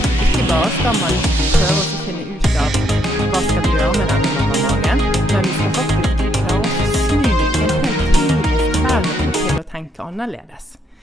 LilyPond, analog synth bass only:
\new Staff \with { instrumentName = "Analog synth bass" } { \clef bass \time 4/4 \key ees \minor \tempo 4 = 100 r8 b,,16 b,,16 r16 fis,,16 r16 b,,16 r8 ees,16 ees,16 r4 | \key aes \mixolydian r8 aes,,16 aes,,16 r16 aes,16 r16 aes,,16 r8 aes,,16 aes,,16 r16 aes,,16 r16 ges,,16 | r8 aes,,16 aes,,16 r16 aes,16 r16 aes,,16 r8 aes,,16 aes,,16 r16 aes,,16 r16 ges,,16 | r8 ees,16 ees,16 r16 ees,,16 r16 ees,16 r8 ees,16 ees,16 r16 ees,16 r16 des,16 | }